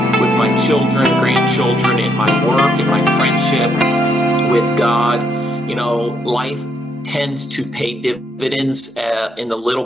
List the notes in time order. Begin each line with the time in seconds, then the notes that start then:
Already playing: C3 G3 A3 B3 E4
0.13 A4
0.41 C3 G3 A3 B3 E4
1.03 C3 E3 G3 B3 E4
1.36 G4
1.84 G4
2.25 D3 F3 A3 C4 E4 F4
2.34 F4
2.58 F4
2.86 D3 F3 A3 C4 F4
3.07 G4
3.20 F4
3.75 D3 A3
3.81 C4 F4